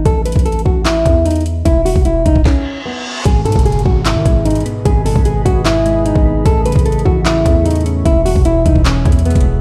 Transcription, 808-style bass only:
X:1
M:4/4
L:1/16
Q:1/4=150
K:G#phr
V:1 name="808-style bass" clef=bass
A,,,3 A,,,3 A,,,4 E,,6 | E,,,3 E,,,3 E,,,2 z8 | G,,,2 G,, F,,,3 G,,,3 D, G,,,3 A,,, z2 | G,,,3 G,,,3 G,,,6- G,,, G,,,3 |
A,,,3 A,,,3 A,,,4 E,,6 | E,,,3 E,,,3 E,,,4 E,,3 E,,,3 |]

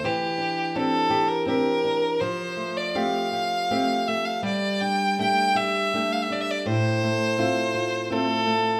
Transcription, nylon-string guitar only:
X:1
M:3/4
L:1/8
Q:1/4=82
K:F
V:1 name="Nylon-string guitar"
E, D [CDG] G [CDG] D | F, A, [A,CG] G [A,CG] A, | G, D [A,DG] G [A,DG] D | A,, A, [A,CF] F [A,CF] A, |]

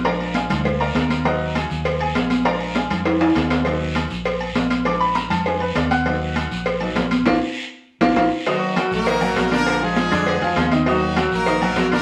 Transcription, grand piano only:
X:1
M:4/4
L:1/8
Q:1/4=200
K:Ebm
V:1 name="Grand piano"
[B=dfb]2 [Adfa]3 [Bdfb]3 | [Begb]2 [Aa]3 [Aa]3 | [B=dfb]2 [Adfa]3 [Adfa]3 | z8 |
=d' c' b =a _a c =d g- | g4 z4 | [B,=DF] z4 [B,DF] [B,DF] z | [E,Ee]2 [G,GB]2 [E,Ee] [G,GB]2 [=D,=D=d]- |
[=D,=D=d] [F,FA]2 [D,Dd]2 [F,FA]2 [E,Ee] | [E,Ee]2 [G,GB]2 [E,Ee] [G,GB]2 [=D,=D=d] |]
V:2 name="Grand piano" clef=bass
[F,A,=D]3 [F,A,D] z4 | [G,B,E]8 | [F,A,=D]8 | [G,B,E]3 z4 z |
[F,A,=D]3 z [F,A,D] z3 | [G,B,E]3 z2 [G,B,E] z2 | z8 | z8 |
z8 | z8 |]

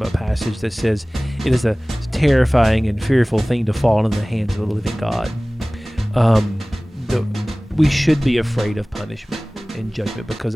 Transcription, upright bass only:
X:1
M:4/4
L:1/8
Q:"Swing" 1/4=162
K:F#
V:1 name="Upright bass" clef=bass
E,,2 F,,2 =E,,2 C,,2 | D,,2 A,,,2 C,,2 D,,2 | G,,, z B,,,2 C,, z E,,2 | F,,2 G,,2 A,,2 D,,2 |
G,,2 F,,2 =F,,2 _A,,2 | F,, G,, C,2 A,,2 z2 | z8 |]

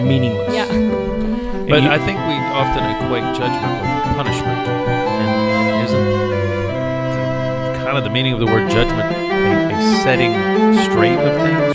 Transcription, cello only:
X:1
M:4/4
L:1/8
Q:1/4=143
K:C
V:1 name="Cello" clef=bass
G,,2 z2 D,,2 z2 | C, C, C, C, C, C, C, C, | C, C, C, C, B,, B,, B,, B,, | A,,4 _A,,2 G,,2 |
C,6- C, z | G F E F G E A G | F G A G F D E D |]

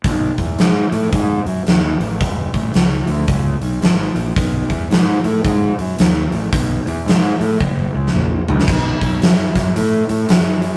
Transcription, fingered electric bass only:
X:1
M:4/4
L:1/8
Q:"Swing" 1/4=111
K:Bmix
V:1 name="Fingered electric bass" clef=bass
B,,, E,, G,, A,, G,, F,, D,, A,,, | E,,, A,,, C,, =D,, C,, B,,, G,,, ^A,,, | B,,, E,, G,, A,, G,, F,, D,, A,,, | B,,, E,, G,, A,, F,,, C,, ^A,,, C,, |
B,,, B,,, F,, F,, A,, A,, F,,2 |]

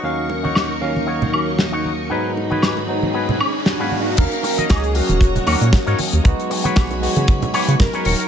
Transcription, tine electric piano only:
X:1
M:4/4
L:1/16
Q:"Swing 16ths" 1/4=116
K:Ebm
V:1 name="Tine electric piano"
[E,,G,B,Df]6 [E,,G,B,Df]4 [E,,G,B,Df]6 | [A,,G,CE]6 [A,,G,CE]4 z3 [A,,G,Cf]3 | [G,B,Df]6 [G,B,Df]4 [G,B,Df]6 | [A,CEG]6 [A,CEG]4 [A,CEG]4 z2 |]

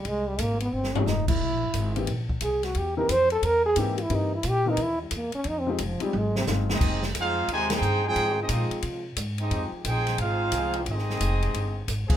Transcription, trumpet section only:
X:1
M:4/4
L:1/8
Q:"Swing" 1/4=178
K:Fm
V:1 name="Trumpet section"
z8 | z8 | z8 | z8 |
z6 z [CGAe]- | [CGAe] z [EAcf]2 [EGca] [EAcg]2 [EAcg]- | [EAcg] [CGAe]3 z3 [CGAe]- | [CGAe] z [EAcg]2 [EAcf]4 |
[CGAe]6 z2 |]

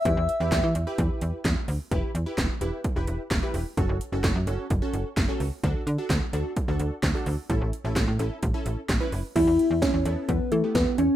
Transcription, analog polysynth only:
X:1
M:4/4
L:1/16
Q:1/4=129
K:Edor
V:1 name="Analog polysynth"
[EGB]2 z [EGB]2 z2 [EGB]4- [EGB] z4 | [EGB]2 z [EGB]2 z [EGB]2 z [EGB]2 z2 [EGB]2 z | [CFA]2 z [CFA]2 z [CFA]2 z [CFA]2 z2 [CFA]2 z | [DFA]2 z [DFA]2 z [DFA]2 z [DFA]2 z2 [DFA]2 z |
[CEA]2 z [CEA]2 z [CEA]2 z [CEA]2 z2 [CEB]2 z | [B,EG]3 z3 [B,EA]3 z2 [B,EG]3 z2 |]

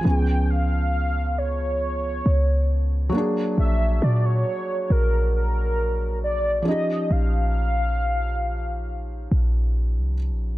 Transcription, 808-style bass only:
X:1
M:4/4
L:1/16
Q:1/4=68
K:Ebmix
V:1 name="808-style bass" clef=bass
D,,8- D,,2 D,,4 z2 | B,,,2 B,,2 z2 B,,,8 z2 | B,,,8- B,,,2 B,,,3 C,,3/2 B,,,3/2 |]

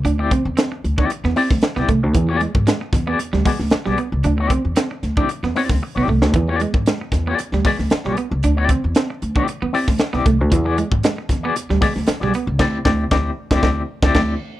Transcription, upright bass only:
X:1
M:4/4
L:1/16
Q:1/4=115
K:Dlyd
V:1 name="Upright bass" clef=bass
D,,3 E,, z2 D,,2 z E,, z D,, z B,,, =C,, D,, | E,,3 G,, z2 E,,2 z D,, z D,, z B,,, z C,, | D,,3 E,, z2 D,,2 z E,, z D,, z B,,, =C,, D,, | E,,3 G,, z2 E,,2 z D,, z D,, z B,,, z C,, |
D,,3 E,, z2 D,,2 z E,, z D,, z B,,, =C,, D,, | E,,3 G,, z2 E,,2 z D,, z D,, z B,,, z C,, | D,,2 D,,2 D,,2 z D,, D,,2 z D,, D,,2 z2 |]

